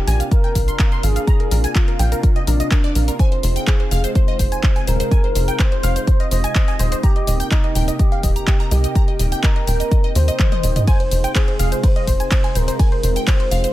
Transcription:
Already playing: C3 A#3 D4 F4 G4
0.07 A#1 G#5, open hi-hat, shaker
0.20 F5, closed hi-hat, shaker
0.31 A#4 F5, kick, closed hi-hat, shaker
0.44 G5, closed hi-hat
0.55 A#1 F5, kick, open hi-hat, shaker
0.68 C6, closed hi-hat, shaker
0.79 F5, kick, clap, closed hi-hat, shaker
0.92 C6, closed hi-hat
1.03 G#1 G#4 F5, open hi-hat, shaker
1.16 F5, closed hi-hat, shaker
1.27 A#5, kick, closed hi-hat, shaker
1.40 A#4, closed hi-hat
1.51 A#1 A#4, open hi-hat, shaker
1.64 G#5, closed hi-hat, shaker
1.75 F4 A#4, kick, clap, closed hi-hat, shaker
1.88 A#4, closed hi-hat
1.99 A#1 G5, open hi-hat, shaker
2.12 A#4, closed hi-hat, shaker
2.23 A#4, kick, closed hi-hat, shaker
2.36 D#5, closed hi-hat
2.47 A#1 D4 A#4, open hi-hat, shaker
2.60 D#5, closed hi-hat, shaker
2.71 A#4, kick, clap, closed hi-hat, shaker
2.84 D5, closed hi-hat
2.95 A#1 A#4, open hi-hat, shaker
3.08 A#4, closed hi-hat, shaker
3.19 G#3 D#4 C5 G#5, kick, closed hi-hat, shaker
3.32 C5, closed hi-hat
3.43 F1 C5, open hi-hat, shaker
3.56 G5, closed hi-hat, shaker
3.67 G#4 C5, kick, clap, closed hi-hat, shaker
3.80 C5, closed hi-hat
3.91 F1 F5, open hi-hat, shaker
4.04 C5, closed hi-hat, shaker
4.15 C5, kick, closed hi-hat, shaker
4.28 D#5, closed hi-hat
4.39 F1 C5, kick, open hi-hat, shaker
4.52 G#5, closed hi-hat, shaker
4.63 C5, kick, clap, closed hi-hat, shaker
4.76 G#5, closed hi-hat
4.87 D#1 A#4 C5, open hi-hat, shaker
5.00 C5, closed hi-hat, shaker
5.11 G#5, kick, closed hi-hat, shaker
5.24 C5, closed hi-hat
5.35 F1 C5, open hi-hat, shaker
5.48 G5, closed hi-hat, shaker
5.59 C5, kick, clap, closed hi-hat, shaker
5.72 C5, closed hi-hat
5.83 F1 F5, open hi-hat, shaker
5.96 C5, closed hi-hat, shaker
6.07 C5, kick, closed hi-hat, shaker
6.20 D#5, closed hi-hat
6.31 F1 C5 D#5, open hi-hat, shaker
6.44 G#5, closed hi-hat, shaker
6.55 C5, kick, clap, closed hi-hat, shaker
6.68 G#5, closed hi-hat
6.79 D#1 C5, open hi-hat, shaker
6.92 C5, closed hi-hat, shaker
7.03 A#3 G4 A#5, kick, closed hi-hat, shaker
7.16 D#5, closed hi-hat
7.27 D#1 D#5, open hi-hat, shaker
7.40 G5, closed hi-hat, shaker
7.51 D#4 D#5, kick, clap, closed hi-hat, shaker
7.64 D#5, closed hi-hat
7.75 D#1 G5, open hi-hat, shaker
7.88 D#5, closed hi-hat, shaker
7.99 G4 D#5, kick, closed hi-hat, shaker
8.12 F5, closed hi-hat
8.23 D#1 D#5, kick, open hi-hat, shaker
8.36 A#5, closed hi-hat, shaker
8.47 D#5, kick, clap, closed hi-hat, shaker
8.60 A#5, closed hi-hat
8.71 C2 G4 D#5, open hi-hat, shaker
8.84 D#5, closed hi-hat, shaker
8.95 A#5, kick, closed hi-hat, shaker
9.08 D#5, closed hi-hat
9.19 D#1 D#5, open hi-hat, shaker
9.32 G5, closed hi-hat, shaker
9.43 A#4 D#5, kick, clap, closed hi-hat, shaker
9.56 D#5, closed hi-hat
9.67 D#1 G5, open hi-hat, shaker
9.80 D#5, closed hi-hat, shaker
9.91 D#5, kick, closed hi-hat, shaker
10.04 D#5, closed hi-hat
10.15 D#2 C5 D#5, open hi-hat, shaker
10.28 D#5, closed hi-hat, shaker
10.39 kick, clap, closed hi-hat, high tom, shaker
10.52 D#5, closed hi-hat, high tom
10.63 D#1 D#5, open hi-hat, shaker
10.76 D#5, closed hi-hat, mid tom, shaker
10.87 C3 G#3 F4 C5 G#5, kick, closed hi-hat, ride, shaker
11.00 C5, closed hi-hat
11.11 F1 C5, open hi-hat, shaker
11.24 G5, closed hi-hat, shaker
11.35 G#4 C5, kick, clap, closed hi-hat, ride, shaker
11.48 C5, closed hi-hat
11.59 F1 F5, open hi-hat, shaker
11.72 C5, closed hi-hat, shaker
11.83 C5, kick, closed hi-hat, ride, shaker
11.96 D#5, closed hi-hat
12.07 F1 C5, kick, open hi-hat, shaker
12.20 G#5, closed hi-hat, shaker
12.31 C5, kick, clap, closed hi-hat, ride, shaker
12.44 G#5, closed hi-hat
12.55 D#1 A#4 C5, open hi-hat, shaker
12.68 C5, closed hi-hat, shaker
12.79 G#5, kick, closed hi-hat, ride, shaker
12.92 C5, closed hi-hat
13.03 F1 C5, open hi-hat, shaker
13.16 G5, closed hi-hat, shaker
13.27 C5, kick, clap, closed hi-hat, ride, shaker
13.40 C5, closed hi-hat
13.51 F1 F5, open hi-hat, shaker
13.64 C5, closed hi-hat, shaker

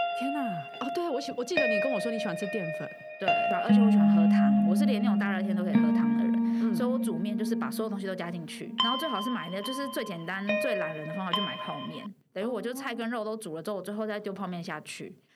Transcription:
Already playing: G#4 F5
1.57 D#5
3.28 F5
3.69 G#3
5.75 A#3
8.80 C6
10.49 D#5
11.33 C6

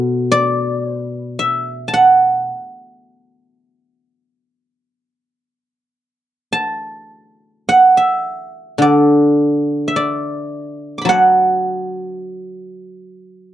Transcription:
Already playing: B2 B4
0.32 D5
1.01 B4
1.39 E5
1.88 A5
1.94 F#5
6.53 A5
7.69 F#5
7.97 E5
8.78 D3 D5
9.88 E5
9.96 D5
10.98 B5 D6
11.05 F#3 F#5 A5

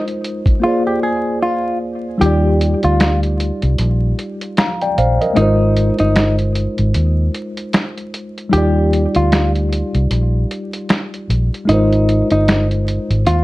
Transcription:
Already playing: G#3 D#4 F4 A#4 C5
0.08 closed hi-hat
0.24 closed hi-hat
0.46 kick, closed hi-hat
0.60 A#3 F4
0.64 G#4 C5
0.68 D5
0.87 G4
1.03 G#4
1.43 F4
2.18 D#2 G3 D#4 G4, closed hi-hat
2.22 F4 G4 D5
2.61 closed hi-hat
2.83 D2 F4, closed hi-hat
3.00 finger snap, snare, closed hi-hat
3.23 closed hi-hat
3.40 closed hi-hat
3.62 C2, closed hi-hat
3.78 A#1, closed hi-hat
4.19 closed hi-hat
4.41 closed hi-hat
4.57 F5 A#5, finger snap, snare, closed hi-hat
4.82 D5 G5, closed hi-hat
4.98 A#1 C5 F5, closed hi-hat
5.21 A#4 D#5, closed hi-hat
5.34 G#1 G#3 D#4, closed hi-hat
5.38 F4 A#4 C5
5.77 closed hi-hat
5.99 G1 D#4, closed hi-hat
6.16 finger snap, snare, closed hi-hat
6.39 closed hi-hat
6.55 closed hi-hat
6.78 G#1, closed hi-hat
6.94 D#2, closed hi-hat
7.34 closed hi-hat
7.57 closed hi-hat
7.73 finger snap, snare, closed hi-hat
7.97 closed hi-hat
8.14 closed hi-hat
8.38 closed hi-hat
8.49 D#2 G3 D#4 G4, closed hi-hat
8.53 F4 G4
8.58 D5
8.93 closed hi-hat
9.15 D2 F4, closed hi-hat
9.32 finger snap, snare, closed hi-hat
9.55 closed hi-hat
9.72 closed hi-hat
9.95 C2, closed hi-hat
10.11 A#1, closed hi-hat
10.51 closed hi-hat
10.73 closed hi-hat
10.89 finger snap, snare, closed hi-hat
11.14 closed hi-hat
11.29 A#1, closed hi-hat
11.54 closed hi-hat
11.65 G#1 G#3 D#4, closed hi-hat
11.69 F4 A#4
11.73 C5
11.93 closed hi-hat
12.09 closed hi-hat
12.31 G1 D#4, closed hi-hat
12.48 finger snap, snare, closed hi-hat
12.71 closed hi-hat
12.88 closed hi-hat
13.10 G#1, closed hi-hat
13.26 D#2 F4, closed hi-hat

